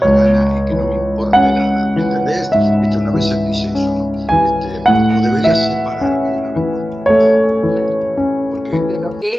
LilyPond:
<<
  \new Staff \with { instrumentName = "Grand piano" } { \time 4/4 \key cis \minor \tempo 4 = 52 cis''4 fis''4 e''4. gis''8 | fis''8 e''4. cis''4. r8 | }
  \new Staff \with { instrumentName = "Grand piano" } { \clef bass \time 4/4 \key cis \minor cis,8 e8 cis'8 e8 gis,8 e8 cis'8 e8 | a,8 e8 cis'8 e8 a8 e8 cis'8 e8 | }
>>